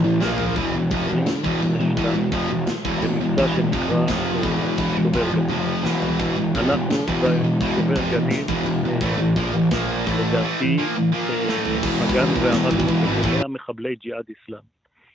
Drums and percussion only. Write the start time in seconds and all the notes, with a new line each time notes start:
0.21 snare
0.38 floor tom
0.56 kick, china
0.90 kick, china
1.26 snare, china
1.44 kick
1.62 china
1.97 kick, china
2.32 kick, china
2.67 snare, china
2.85 kick
3.02 china
3.38 kick, china
3.73 kick, china
4.08 kick, snare, china
4.43 kick, china
4.78 kick, china
5.13 kick, china
5.49 high tom
5.85 snare
6.02 floor tom
6.20 kick, china
6.55 kick, china
6.90 snare, china
7.08 kick
7.26 china
7.61 kick, china
7.96 kick, china
8.30 snare, china
8.48 kick
8.66 china
9.01 kick, china
9.36 kick, china
9.71 kick, snare, china
10.07 kick, china
11.49 snare
11.66 floor tom
11.83 kick, crash
12.09 kick
12.19 crash
12.36 kick
12.52 snare, crash
12.71 kick
12.80 kick
12.88 kick, crash
13.23 kick, crash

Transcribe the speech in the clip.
אה, 22 במבצע שנקרא אה, שובר גלים. אנחנו בשובר גלים, אה, לדעתי, אה, פגענו והרגנו בכמאה מחבלי ג'יהאד אסלאמי.